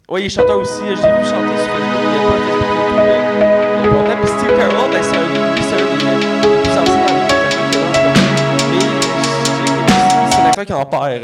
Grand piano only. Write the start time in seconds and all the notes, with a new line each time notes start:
0.39 B4
1.03 D#5
2.98 D#5
3.41 D#5
3.84 G#4
4.49 B4
6.43 G#4
6.86 F#4
7.29 C#5
7.94 E5
9.88 F#5
10.32 F#5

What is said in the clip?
Oui, il est chanteur aussi. Je l'ai vu chanter sur Facebook, euh, pas Facebook, YouTube, euh, euh, pas longtemps. Puis Steve Carell, ben, un- lui, c'est un des, euh, des plus anciens dans les acteurs qu'il y a là en ce moment. Mais je dirais que lui aussi, c'est un acteur qui en perd.